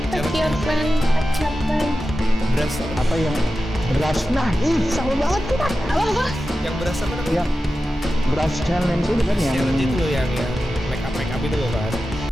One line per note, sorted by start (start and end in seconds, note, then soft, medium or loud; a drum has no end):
0.04 0.22 D2 medium
0.04 0.20 D3 medium
0.04 0.20 A3 medium
0.04 kick medium
0.04 crash medium
0.23 0.41 F2 loud
0.23 0.43 F3 medium
0.23 0.44 C4 loud
0.23 0.44 F4 loud
0.23 0.63 C5 medium
0.23 snare loud
0.23 clap loud
0.23 crash loud
0.43 0.61 D2 medium
0.43 0.59 D3 medium
0.43 0.60 A3 medium
0.43 crash medium
0.53 kick loud
0.63 0.99 A2 medium
0.63 1.00 A3 loud
0.63 1.02 E4 loud
0.63 1.02 A4 loud
0.63 0.83 D5 loud
0.63 kick loud
0.63 crash medium
0.83 1.05 E5 loud
0.83 crash medium
1.00 1.37 D2 loud
1.00 1.40 D3 loud
1.00 1.40 A3 loud
1.00 1.41 D4 loud
1.00 1.41 G5 loud
1.00 snare loud
1.00 clap loud
1.00 crash medium
1.21 kick medium
1.21 crash medium
1.41 1.59 D2 medium
1.41 1.60 D3 loud
1.41 1.61 A3 loud
1.41 1.61 D4 loud
1.41 1.61 A5 loud
1.41 kick loud
1.41 crash medium
1.60 1.79 D2 medium
1.60 1.77 D3 medium
1.60 1.77 A3 medium
1.60 1.99 A5 loud
1.60 kick medium
1.60 crash medium
1.80 1.98 F2 loud
1.80 1.99 F3 loud
1.80 2.00 C4 loud
1.80 2.00 F4 loud
1.80 snare loud
1.80 clap loud
1.80 crash medium
2.00 2.18 D2 loud
2.00 2.16 D3 medium
2.00 2.16 A3 medium
2.00 crash medium
2.09 kick medium
2.19 2.56 A2 medium
2.19 2.57 A3 loud
2.19 2.58 E4 loud
2.19 2.59 A4 loud
2.19 kick loud
2.19 snare medium
2.41 snare medium
2.58 2.95 D2 loud
2.58 2.96 D3 loud
2.58 2.97 A3 loud
2.58 2.97 D4 loud
2.58 snare loud
2.58 clap loud
2.80 snare loud
2.96 3.28 A1 loud
2.96 3.34 A2 medium
2.96 3.18 E3 loud
2.96 3.15 A3 loud
2.96 kick loud
2.96 crash loud
2.96 crash medium
3.15 3.35 E3 medium
3.15 3.37 A3 medium
3.15 crash medium
3.28 snare soft
3.34 3.52 A1 medium
3.34 3.71 A2 loud
3.34 3.55 E3 loud
3.34 3.53 A3 loud
3.34 snare loud
3.34 clap loud
3.34 crash medium
3.53 3.73 E3 medium
3.53 3.75 A3 medium
3.53 crash medium
3.58 3.72 A1 loud
3.72 3.91 A1 medium
3.72 3.94 A2 medium
3.72 3.93 E3 medium
3.72 3.92 A3 medium
3.72 kick loud
3.72 crash medium
3.93 4.10 G1 medium
3.93 4.10 A2 medium
3.93 4.12 E3 medium
3.93 4.14 A3 medium
3.93 kick loud
3.93 crash medium
4.11 4.49 A2 medium
4.11 4.34 E3 medium
4.11 4.32 A3 loud
4.11 clap loud
4.11 crash medium
4.15 4.30 A1 medium
4.15 snare loud
4.32 4.49 A1 loud
4.32 4.51 E3 medium
4.32 4.53 A3 medium
4.32 kick medium
4.32 snare soft
4.32 crash medium
4.50 4.83 A1 loud
4.50 4.88 A2 medium
4.50 4.71 E3 loud
4.50 4.69 A3 loud
4.50 kick loud
4.50 crash medium
4.70 4.91 E3 medium
4.70 4.92 A3 medium
4.70 crash medium
4.89 5.08 A1 medium
4.89 5.28 A2 loud
4.89 5.12 E3 medium
4.89 5.10 A3 loud
4.89 snare loud
4.89 clap loud
4.89 crash medium
5.10 5.28 A1 loud
5.10 5.29 E3 medium
5.10 5.32 A3 medium
5.10 crash medium
5.29 5.46 A1 medium
5.29 5.51 A2 medium
5.29 5.50 E3 medium
5.29 5.49 A3 medium
5.29 kick loud
5.29 crash medium
5.49 5.65 G1 medium
5.49 5.67 A2 medium
5.49 5.68 E3 medium
5.49 5.70 A3 medium
5.49 kick medium
5.49 crash medium
5.68 5.86 A1 medium
5.68 5.88 A2 medium
5.68 5.88 E3 medium
5.68 5.88 A3 medium
5.68 snare loud
5.68 clap loud
5.68 crash medium
5.88 6.04 D2 medium
5.88 6.07 D3 medium
5.88 6.09 A3 medium
5.88 6.11 D4 medium
5.88 kick loud
5.88 snare soft
5.88 crash loud
6.08 6.40 D2 loud
6.08 6.47 D3 loud
6.08 6.29 A3 loud
6.08 6.26 D4 loud
6.08 crash medium
6.27 6.48 A3 medium
6.27 6.49 D4 medium
6.27 crash medium
6.47 6.64 D2 medium
6.47 6.85 D3 loud
6.47 6.69 A3 loud
6.47 6.66 D4 loud
6.47 snare loud
6.47 clap loud
6.47 crash medium
6.66 6.83 D2 loud
6.66 6.87 A3 medium
6.66 6.88 D4 medium
6.66 crash medium
6.86 7.02 D2 medium
6.86 7.08 D3 medium
6.86 7.07 A3 medium
6.86 7.04 D4 loud
6.86 kick medium
6.86 crash medium
7.05 7.22 C2 medium
7.05 7.25 D3 medium
7.05 7.27 A3 medium
7.05 7.27 D4 medium
7.05 kick medium
7.05 crash medium
7.26 7.41 D2 loud
7.26 7.63 D3 medium
7.26 7.48 A3 medium
7.26 7.43 D4 medium
7.26 snare loud
7.26 clap loud
7.26 crash medium
7.45 7.61 D2 medium
7.45 7.65 A3 medium
7.45 7.66 D4 medium
7.45 kick medium
7.45 snare soft
7.45 crash medium
7.64 7.95 D2 medium
7.64 8.02 D3 medium
7.64 7.87 A3 loud
7.64 7.83 D4 loud
7.64 kick loud
7.64 crash medium
7.83 8.05 A3 medium
7.83 8.06 D4 medium
7.83 crash medium
8.03 8.20 D2 medium
8.03 8.42 D3 medium
8.03 8.26 A3 loud
8.03 snare loud
8.03 clap loud
8.03 crash medium
8.07 8.21 D4 loud
8.23 8.39 D2 loud
8.23 8.45 A3 medium
8.23 8.45 D4 medium
8.23 crash medium
8.42 8.58 D2 loud
8.42 8.63 D3 medium
8.42 8.62 A3 medium
8.42 8.60 D4 medium
8.42 kick loud
8.42 crash medium
8.61 8.78 C2 medium
8.61 8.80 D3 medium
8.61 8.83 A3 medium
8.61 8.84 D4 medium
8.61 kick loud
8.61 crash medium
8.81 8.98 D2 loud
8.81 9.20 D3 medium
8.81 9.03 A3 medium
8.81 8.99 D4 medium
8.81 snare medium
8.81 clap medium
9.00 9.17 D2 loud
9.00 9.22 A3 medium
9.00 9.19 D4 medium
9.00 snare medium
9.20 9.51 A1 loud
9.20 9.58 A2 medium
9.20 9.42 E3 loud
9.20 9.39 A3 loud
9.20 kick loud
9.20 splash medium
9.20 crash medium
9.39 9.60 E3 medium
9.39 9.61 A3 medium
9.39 crash medium
9.51 snare soft
9.58 9.75 A1 medium
9.58 9.97 A2 loud
9.58 9.80 E3 loud
9.58 9.77 A3 loud
9.58 snare loud
9.58 clap medium
9.58 crash medium
9.78 9.95 A1 medium
9.78 9.99 E3 medium
9.78 10.01 A3 medium
9.78 crash medium
9.98 10.14 A1 medium
9.98 10.18 A2 medium
9.98 10.17 E3 medium
9.98 10.16 A3 medium
9.98 kick medium
9.98 crash loud
10.16 10.33 G1 medium
10.16 10.35 A2 medium
10.16 10.37 E3 medium
10.16 10.39 A3 medium
10.16 kick medium
10.16 crash medium
10.36 10.54 A1 medium
10.36 10.75 A2 medium
10.36 10.57 E3 medium
10.36 10.55 A3 medium
10.36 snare loud
10.36 clap loud
10.36 crash medium
10.56 10.72 A1 loud
10.56 10.76 E3 medium
10.56 10.78 A3 medium
10.56 kick medium
10.56 snare soft
10.56 crash medium
10.76 11.06 A1 loud
10.76 11.13 A2 loud
10.76 10.96 E3 loud
10.76 10.94 A3 loud
10.76 kick loud
10.76 crash medium
10.94 11.15 E3 medium
10.94 11.16 A3 medium
10.94 crash medium
11.05 snare soft
11.14 11.31 A1 loud
11.14 11.52 A2 loud
11.14 11.35 E3 loud
11.14 11.33 A3 loud
11.14 snare loud
11.14 clap loud
11.14 crash medium
11.33 11.51 A1 loud
11.33 11.54 E3 medium
11.33 11.56 A3 medium
11.33 crash medium
11.53 11.69 A1 medium
11.53 11.75 A2 medium
11.53 11.73 E3 medium
11.53 11.73 A3 medium
11.53 kick medium
11.53 crash medium
11.72 11.89 G1 loud
11.72 11.92 A2 medium
11.72 11.95 E3 medium
11.72 11.97 A3 medium
11.72 kick medium
11.72 crash medium
11.92 12.09 C2 loud
11.92 12.12 A2 medium
11.92 snare loud
11.92 clap medium
11.92 crash medium
11.96 12.13 E3 medium
11.96 12.12 A3 medium
12.12 12.27 D2 loud
12.12 12.29 D3 medium
12.12 12.29 A3 medium
12.12 12.29 D4 medium
12.12 kick loud
12.12 snare soft
12.12 crash loud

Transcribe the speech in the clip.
Take Challenge your yang apa friend, namanya? take your friend. Beras apa namanya? Apa yang brush nah, ih sama banget kita. Apa apa? Yang beras apa namanya Yang itu? brush challenge itu kan Beras yang challenge itu loh yang yang make up make up itu loh Van.